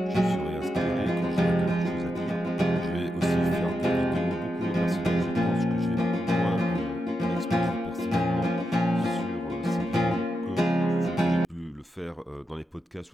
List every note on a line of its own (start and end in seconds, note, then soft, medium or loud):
0.00 0.14 F#3 medium
0.00 0.15 G#3 medium
0.00 0.15 C#4 medium
0.00 0.15 F#4 medium
0.14 0.32 A#2 medium
0.14 0.32 F#3 medium
0.14 0.33 G#3 medium
0.14 0.32 C#4 medium
0.14 0.31 F#4 medium
0.32 0.63 G#3 soft
0.32 0.62 C#4 soft
0.32 0.60 F#4 soft
0.61 0.74 G#3 soft
0.61 0.76 C#4 soft
0.61 0.76 F#4 medium
0.75 1.06 F2 medium
0.75 1.07 C3 medium
0.75 1.05 F3 medium
0.75 1.06 G#3 medium
0.75 1.07 C4 medium
0.75 1.07 F4 medium
1.06 1.23 F3 medium
1.06 1.23 G#3 medium
1.06 1.22 C4 medium
1.06 1.21 F4 medium
1.22 1.37 F3 soft
1.22 1.37 G#3 soft
1.22 1.38 C4 medium
1.22 1.37 F4 medium
1.37 1.68 F2 medium
1.37 1.69 C3 medium
1.37 1.66 F3 medium
1.37 1.67 G#3 medium
1.37 1.68 C4 medium
1.37 1.69 F4 medium
1.67 1.85 F3 medium
1.67 1.86 G#3 medium
1.67 1.85 C4 medium
1.67 1.84 F4 medium
1.85 2.16 F3 soft
1.85 2.16 G#3 soft
1.85 2.15 C4 soft
1.85 2.14 F4 soft
2.15 2.27 F3 soft
2.15 2.28 G#3 soft
2.15 2.28 C4 soft
2.15 2.29 F4 soft
2.28 2.46 F3 medium
2.28 2.46 G#3 medium
2.28 2.44 C4 medium
2.28 2.43 F4 medium
2.45 2.58 F3 soft
2.45 2.58 G#3 soft
2.45 2.59 C4 soft
2.45 2.59 F4 soft
2.58 2.76 F2 medium
2.58 2.77 C3 medium
2.58 2.77 F3 medium
2.58 2.76 G#3 medium
2.58 2.75 C4 medium
2.58 2.74 F4 medium
2.76 3.21 F3 soft
2.76 3.21 G#3 soft
2.76 3.21 C4 medium
2.76 3.21 F4 medium
3.21 3.52 F2 medium
3.21 3.53 C3 medium
3.21 3.50 F3 medium
3.21 3.51 G#3 medium
3.21 3.52 C4 medium
3.21 3.53 F4 medium
3.51 3.69 F3 medium
3.51 3.69 G#3 medium
3.51 3.69 C4 medium
3.51 3.67 F4 medium
3.68 3.82 F3 soft
3.68 3.83 G#3 soft
3.68 3.83 C4 soft
3.68 3.83 F4 medium
3.83 4.14 F2 medium
3.83 4.14 C3 medium
3.83 4.12 F3 medium
3.83 4.14 G#3 medium
3.83 4.14 C4 medium
3.83 4.15 F4 medium
4.13 4.30 F3 medium
4.13 4.31 G#3 medium
4.13 4.30 C4 medium
4.13 4.30 F4 medium
4.31 4.63 F3 soft
4.31 4.61 G#3 soft
4.31 4.61 C4 soft
4.31 4.60 F4 medium
4.61 4.73 F3 soft
4.61 4.74 G#3 soft
4.61 4.75 C4 soft
4.61 4.75 F4 soft
4.74 4.92 F3 medium
4.74 4.92 G#3 medium
4.74 4.91 C4 medium
4.74 4.90 F4 medium
4.91 5.04 F3 soft
4.91 5.04 G#3 soft
4.91 5.05 C4 soft
4.91 5.05 F4 medium
5.05 5.22 F2 medium
5.05 5.22 C3 medium
5.05 5.22 F3 medium
5.05 5.21 G#3 medium
5.05 5.21 C4 medium
5.05 5.20 F4 medium
5.21 5.34 F3 soft
5.21 5.36 G#3 soft
5.21 5.36 C4 medium
5.21 5.36 F4 medium
5.35 5.97 A#2 medium
5.35 5.96 F3 medium
5.35 5.97 A#3 medium
5.35 5.99 C#4 medium
5.35 5.99 F4 medium
5.97 6.14 F3 medium
5.97 6.15 A#3 medium
5.97 6.13 C#4 medium
5.97 6.12 F4 medium
6.13 6.27 A#3 soft
6.13 6.28 C#4 medium
6.13 6.28 F4 medium
6.27 6.58 A#2 medium
6.27 6.56 F3 medium
6.27 6.57 A#3 medium
6.27 6.58 C#4 medium
6.27 6.60 F4 medium
6.58 6.75 F3 medium
6.58 6.76 A#3 medium
6.58 6.76 C#4 medium
6.58 6.74 F4 medium
6.75 7.08 A#3 soft
6.75 7.07 C#4 soft
6.75 7.05 F4 medium
7.07 7.20 A#3 soft
7.07 7.20 C#4 soft
7.07 7.20 F4 soft
7.20 7.37 F3 medium
7.20 7.38 A#3 medium
7.20 7.37 C#4 medium
7.20 7.35 F4 medium
7.36 7.51 A#3 soft
7.36 7.51 C#4 soft
7.36 7.51 F4 medium
7.50 7.67 A#2 medium
7.50 7.68 F3 medium
7.50 7.68 A#3 medium
7.50 7.68 C#4 medium
7.50 7.66 F4 loud
7.67 8.00 A#3 soft
7.67 7.98 C#4 soft
7.67 7.97 F4 medium
7.98 8.12 A#3 soft
7.98 8.12 C#4 soft
7.98 8.12 F4 medium
8.11 8.42 A#2 medium
8.11 8.41 F3 medium
8.11 8.42 A#3 medium
8.11 8.43 C#4 medium
8.11 8.44 F4 loud
8.42 8.59 F3 medium
8.42 8.59 A#3 medium
8.42 8.59 C#4 medium
8.42 8.56 F4 medium
8.58 8.71 A#3 soft
8.58 8.72 C#4 soft
8.58 8.72 F4 medium
8.72 9.03 A#2 medium
8.72 9.01 F3 medium
8.72 9.02 A#3 medium
8.72 9.03 C#4 medium
8.72 9.04 F4 medium
9.02 9.20 F3 medium
9.02 9.20 A#3 medium
9.02 9.19 C#4 medium
9.02 9.17 F4 medium
9.19 9.51 A#3 soft
9.19 9.50 C#4 soft
9.19 9.49 F4 medium
9.50 9.64 A#3 soft
9.50 9.65 C#4 soft
9.50 9.64 F4 soft
9.64 9.81 F3 medium
9.64 9.81 A#3 medium
9.64 9.80 C#4 medium
9.64 9.79 F4 medium
9.80 9.93 A#3 soft
9.80 9.94 C#4 soft
9.80 9.94 F4 medium
9.93 10.11 A#2 medium
9.93 10.12 F3 medium
9.93 10.12 A#3 loud
9.93 10.11 C#4 medium
9.93 10.10 F4 medium
10.11 10.57 A#3 soft
10.11 10.57 C#4 medium
10.11 10.56 F4 medium
10.57 11.04 C#3 medium
10.57 11.04 F3 medium
10.57 11.05 G#3 medium
10.57 11.05 C4 medium
10.57 11.04 F4 loud
11.05 11.17 G#3 soft
11.05 11.18 C4 medium
11.05 11.18 F4 medium
11.17 11.45 C#3 medium
11.17 11.45 F3 medium
11.17 11.45 G#3 medium
11.17 11.45 C4 loud
11.17 11.45 F4 loud